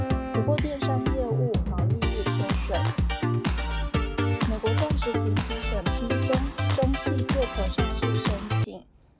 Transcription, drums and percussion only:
0, 0, Header, 1, 2, 480
1, 0, Start_track
1, 0, Tempo, 480000
1, 105, Time_signature, 4, 2, 24, 8
1, 8641, End_track
2, 0, Start_track
2, 0, Title_t, "Drums"
2, 103, Note_on_c, 9, 36, 104
2, 203, Note_off_c, 9, 36, 0
2, 582, Note_on_c, 9, 26, 103
2, 584, Note_on_c, 9, 36, 106
2, 682, Note_off_c, 9, 26, 0
2, 684, Note_off_c, 9, 36, 0
2, 1062, Note_on_c, 9, 36, 100
2, 1162, Note_off_c, 9, 36, 0
2, 1543, Note_on_c, 9, 36, 94
2, 1543, Note_on_c, 9, 48, 56
2, 1643, Note_off_c, 9, 36, 0
2, 1643, Note_off_c, 9, 48, 0
2, 1663, Note_on_c, 9, 47, 59
2, 1763, Note_off_c, 9, 47, 0
2, 1783, Note_on_c, 9, 45, 89
2, 1883, Note_off_c, 9, 45, 0
2, 1903, Note_on_c, 9, 43, 83
2, 2003, Note_off_c, 9, 43, 0
2, 2023, Note_on_c, 9, 36, 103
2, 2024, Note_on_c, 9, 49, 95
2, 2123, Note_off_c, 9, 36, 0
2, 2124, Note_off_c, 9, 49, 0
2, 2495, Note_on_c, 9, 38, 81
2, 2503, Note_on_c, 9, 39, 100
2, 2505, Note_on_c, 9, 36, 112
2, 2595, Note_off_c, 9, 38, 0
2, 2603, Note_off_c, 9, 39, 0
2, 2605, Note_off_c, 9, 36, 0
2, 2863, Note_on_c, 9, 39, 72
2, 2963, Note_off_c, 9, 39, 0
2, 2983, Note_on_c, 9, 36, 108
2, 3083, Note_off_c, 9, 36, 0
2, 3453, Note_on_c, 9, 38, 94
2, 3462, Note_on_c, 9, 39, 120
2, 3463, Note_on_c, 9, 36, 94
2, 3553, Note_off_c, 9, 38, 0
2, 3562, Note_off_c, 9, 39, 0
2, 3563, Note_off_c, 9, 36, 0
2, 3943, Note_on_c, 9, 36, 103
2, 4043, Note_off_c, 9, 36, 0
2, 4414, Note_on_c, 9, 38, 81
2, 4423, Note_on_c, 9, 39, 107
2, 4426, Note_on_c, 9, 36, 108
2, 4514, Note_off_c, 9, 38, 0
2, 4523, Note_off_c, 9, 39, 0
2, 4526, Note_off_c, 9, 36, 0
2, 4784, Note_on_c, 9, 39, 69
2, 4884, Note_off_c, 9, 39, 0
2, 4903, Note_on_c, 9, 36, 106
2, 5003, Note_off_c, 9, 36, 0
2, 5373, Note_on_c, 9, 38, 99
2, 5381, Note_on_c, 9, 39, 122
2, 5384, Note_on_c, 9, 36, 102
2, 5473, Note_off_c, 9, 38, 0
2, 5481, Note_off_c, 9, 39, 0
2, 5484, Note_off_c, 9, 36, 0
2, 5864, Note_on_c, 9, 36, 110
2, 5964, Note_off_c, 9, 36, 0
2, 5981, Note_on_c, 9, 42, 57
2, 6081, Note_off_c, 9, 42, 0
2, 6224, Note_on_c, 9, 42, 77
2, 6324, Note_off_c, 9, 42, 0
2, 6335, Note_on_c, 9, 38, 82
2, 6344, Note_on_c, 9, 39, 107
2, 6346, Note_on_c, 9, 36, 115
2, 6435, Note_off_c, 9, 38, 0
2, 6444, Note_off_c, 9, 39, 0
2, 6446, Note_off_c, 9, 36, 0
2, 6462, Note_on_c, 9, 42, 48
2, 6562, Note_off_c, 9, 42, 0
2, 6704, Note_on_c, 9, 39, 68
2, 6705, Note_on_c, 9, 42, 76
2, 6804, Note_off_c, 9, 39, 0
2, 6805, Note_off_c, 9, 42, 0
2, 6824, Note_on_c, 9, 36, 110
2, 6924, Note_off_c, 9, 36, 0
2, 6942, Note_on_c, 9, 42, 56
2, 7042, Note_off_c, 9, 42, 0
2, 7186, Note_on_c, 9, 42, 68
2, 7286, Note_off_c, 9, 42, 0
2, 7295, Note_on_c, 9, 38, 94
2, 7304, Note_on_c, 9, 39, 116
2, 7305, Note_on_c, 9, 36, 102
2, 7395, Note_off_c, 9, 38, 0
2, 7404, Note_off_c, 9, 39, 0
2, 7405, Note_off_c, 9, 36, 0
2, 7425, Note_on_c, 9, 42, 58
2, 7525, Note_off_c, 9, 42, 0
2, 7664, Note_on_c, 9, 42, 64
2, 7764, Note_off_c, 9, 42, 0
2, 7785, Note_on_c, 9, 82, 76
2, 7786, Note_on_c, 9, 36, 106
2, 7885, Note_off_c, 9, 82, 0
2, 7886, Note_off_c, 9, 36, 0
2, 7904, Note_on_c, 9, 42, 58
2, 7904, Note_on_c, 9, 82, 56
2, 8004, Note_off_c, 9, 42, 0
2, 8004, Note_off_c, 9, 82, 0
2, 8031, Note_on_c, 9, 82, 56
2, 8131, Note_off_c, 9, 82, 0
2, 8146, Note_on_c, 9, 42, 75
2, 8146, Note_on_c, 9, 82, 77
2, 8246, Note_off_c, 9, 42, 0
2, 8246, Note_off_c, 9, 82, 0
2, 8257, Note_on_c, 9, 38, 84
2, 8266, Note_on_c, 9, 39, 110
2, 8267, Note_on_c, 9, 36, 113
2, 8267, Note_on_c, 9, 82, 76
2, 8357, Note_off_c, 9, 38, 0
2, 8366, Note_off_c, 9, 39, 0
2, 8367, Note_off_c, 9, 36, 0
2, 8367, Note_off_c, 9, 82, 0
2, 8386, Note_on_c, 9, 42, 53
2, 8386, Note_on_c, 9, 82, 53
2, 8486, Note_off_c, 9, 42, 0
2, 8486, Note_off_c, 9, 82, 0
2, 8508, Note_on_c, 9, 82, 56
2, 8608, Note_off_c, 9, 82, 0
2, 8641, End_track
0, 0, End_of_file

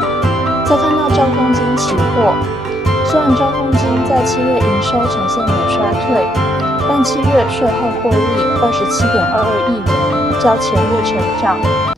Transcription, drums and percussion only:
0, 0, Header, 1, 2, 480
1, 0, Start_track
1, 0, Tempo, 438596
1, 250, Time_signature, 2, 2, 24, 8
1, 13059, End_track
2, 0, Start_track
2, 0, Title_t, "Bodhran"
2, 35, Note_on_c, 9, 64, 71
2, 144, Note_off_c, 9, 64, 0
2, 257, Note_on_c, 9, 64, 87
2, 366, Note_off_c, 9, 64, 0
2, 514, Note_on_c, 9, 64, 65
2, 624, Note_off_c, 9, 64, 0
2, 728, Note_on_c, 9, 64, 91
2, 837, Note_off_c, 9, 64, 0
2, 994, Note_on_c, 9, 64, 75
2, 1103, Note_off_c, 9, 64, 0
2, 1205, Note_on_c, 9, 64, 81
2, 1314, Note_off_c, 9, 64, 0
2, 1463, Note_on_c, 9, 64, 57
2, 1573, Note_off_c, 9, 64, 0
2, 1679, Note_on_c, 9, 64, 84
2, 1788, Note_off_c, 9, 64, 0
2, 1946, Note_on_c, 9, 64, 64
2, 2056, Note_off_c, 9, 64, 0
2, 2164, Note_on_c, 9, 64, 79
2, 2274, Note_off_c, 9, 64, 0
2, 2423, Note_on_c, 9, 64, 53
2, 2532, Note_off_c, 9, 64, 0
2, 2638, Note_on_c, 9, 64, 74
2, 2747, Note_off_c, 9, 64, 0
2, 2901, Note_on_c, 9, 64, 61
2, 3010, Note_off_c, 9, 64, 0
2, 3129, Note_on_c, 9, 64, 86
2, 3238, Note_off_c, 9, 64, 0
2, 3391, Note_on_c, 9, 64, 65
2, 3501, Note_off_c, 9, 64, 0
2, 3502, Note_on_c, 9, 64, 27
2, 3604, Note_off_c, 9, 64, 0
2, 3604, Note_on_c, 9, 64, 91
2, 3713, Note_off_c, 9, 64, 0
2, 4078, Note_on_c, 9, 64, 94
2, 4188, Note_off_c, 9, 64, 0
2, 4342, Note_on_c, 9, 64, 64
2, 4451, Note_off_c, 9, 64, 0
2, 4456, Note_on_c, 9, 64, 28
2, 4564, Note_off_c, 9, 64, 0
2, 4564, Note_on_c, 9, 64, 79
2, 4673, Note_off_c, 9, 64, 0
2, 5043, Note_on_c, 9, 64, 84
2, 5152, Note_off_c, 9, 64, 0
2, 5308, Note_on_c, 9, 64, 57
2, 5413, Note_off_c, 9, 64, 0
2, 5413, Note_on_c, 9, 64, 28
2, 5520, Note_off_c, 9, 64, 0
2, 5520, Note_on_c, 9, 64, 70
2, 5630, Note_off_c, 9, 64, 0
2, 5995, Note_on_c, 9, 64, 69
2, 6104, Note_off_c, 9, 64, 0
2, 6267, Note_on_c, 9, 64, 56
2, 6374, Note_off_c, 9, 64, 0
2, 6374, Note_on_c, 9, 64, 27
2, 6483, Note_off_c, 9, 64, 0
2, 6483, Note_on_c, 9, 64, 75
2, 6593, Note_off_c, 9, 64, 0
2, 6745, Note_on_c, 9, 64, 50
2, 6855, Note_off_c, 9, 64, 0
2, 6965, Note_on_c, 9, 64, 69
2, 7074, Note_off_c, 9, 64, 0
2, 7224, Note_on_c, 9, 64, 56
2, 7333, Note_off_c, 9, 64, 0
2, 7338, Note_on_c, 9, 64, 21
2, 7444, Note_off_c, 9, 64, 0
2, 7444, Note_on_c, 9, 64, 74
2, 7554, Note_off_c, 9, 64, 0
2, 7923, Note_on_c, 9, 64, 88
2, 8032, Note_off_c, 9, 64, 0
2, 8182, Note_on_c, 9, 64, 50
2, 8291, Note_off_c, 9, 64, 0
2, 8295, Note_on_c, 9, 64, 26
2, 8404, Note_off_c, 9, 64, 0
2, 8404, Note_on_c, 9, 64, 70
2, 8513, Note_off_c, 9, 64, 0
2, 8876, Note_on_c, 9, 64, 78
2, 8986, Note_off_c, 9, 64, 0
2, 9134, Note_on_c, 9, 64, 63
2, 9243, Note_off_c, 9, 64, 0
2, 9251, Note_on_c, 9, 64, 25
2, 9360, Note_off_c, 9, 64, 0
2, 9367, Note_on_c, 9, 64, 77
2, 9477, Note_off_c, 9, 64, 0
2, 9846, Note_on_c, 9, 64, 75
2, 9955, Note_off_c, 9, 64, 0
2, 10102, Note_on_c, 9, 64, 56
2, 10212, Note_off_c, 9, 64, 0
2, 10213, Note_on_c, 9, 64, 23
2, 10315, Note_off_c, 9, 64, 0
2, 10315, Note_on_c, 9, 64, 72
2, 10425, Note_off_c, 9, 64, 0
2, 10577, Note_on_c, 9, 64, 59
2, 10687, Note_off_c, 9, 64, 0
2, 10792, Note_on_c, 9, 64, 72
2, 10901, Note_off_c, 9, 64, 0
2, 11056, Note_on_c, 9, 64, 62
2, 11166, Note_off_c, 9, 64, 0
2, 11173, Note_on_c, 9, 64, 25
2, 11275, Note_off_c, 9, 64, 0
2, 11275, Note_on_c, 9, 64, 82
2, 11384, Note_off_c, 9, 64, 0
2, 11768, Note_on_c, 9, 64, 78
2, 11877, Note_off_c, 9, 64, 0
2, 12027, Note_on_c, 9, 64, 60
2, 12137, Note_off_c, 9, 64, 0
2, 12142, Note_on_c, 9, 64, 26
2, 12251, Note_off_c, 9, 64, 0
2, 12252, Note_on_c, 9, 64, 83
2, 12361, Note_off_c, 9, 64, 0
2, 12732, Note_on_c, 9, 64, 75
2, 12841, Note_off_c, 9, 64, 0
2, 12993, Note_on_c, 9, 64, 60
2, 13059, Note_off_c, 9, 64, 0
2, 13059, End_track
0, 0, End_of_file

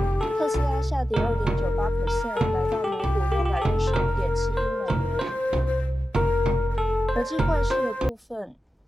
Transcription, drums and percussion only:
0, 0, Header, 1, 2, 480
1, 0, Start_track
1, 0, Tempo, 623053
1, 898, Time_signature, 4, 2, 24, 8
1, 6233, End_track
2, 0, Start_track
2, 0, Title_t, "Frame drum"
2, 175, Note_on_c, 9, 64, 61
2, 252, Note_off_c, 9, 64, 0
2, 418, Note_on_c, 9, 64, 66
2, 495, Note_off_c, 9, 64, 0
2, 896, Note_on_c, 9, 64, 84
2, 973, Note_off_c, 9, 64, 0
2, 1130, Note_on_c, 9, 64, 86
2, 1207, Note_off_c, 9, 64, 0
2, 1856, Note_on_c, 9, 64, 84
2, 1933, Note_off_c, 9, 64, 0
2, 2094, Note_on_c, 9, 64, 60
2, 2171, Note_off_c, 9, 64, 0
2, 2340, Note_on_c, 9, 64, 66
2, 2417, Note_off_c, 9, 64, 0
2, 2813, Note_on_c, 9, 64, 78
2, 2890, Note_off_c, 9, 64, 0
2, 3049, Note_on_c, 9, 64, 81
2, 3126, Note_off_c, 9, 64, 0
2, 3773, Note_on_c, 9, 64, 81
2, 3850, Note_off_c, 9, 64, 0
2, 4016, Note_on_c, 9, 64, 68
2, 4093, Note_off_c, 9, 64, 0
2, 4260, Note_on_c, 9, 64, 73
2, 4337, Note_off_c, 9, 64, 0
2, 4735, Note_on_c, 9, 64, 81
2, 4812, Note_off_c, 9, 64, 0
2, 4975, Note_on_c, 9, 64, 82
2, 5052, Note_off_c, 9, 64, 0
2, 5691, Note_on_c, 9, 64, 87
2, 5768, Note_off_c, 9, 64, 0
2, 5934, Note_on_c, 9, 64, 64
2, 6011, Note_off_c, 9, 64, 0
2, 6172, Note_on_c, 9, 64, 74
2, 6233, Note_off_c, 9, 64, 0
2, 6233, End_track
0, 0, End_of_file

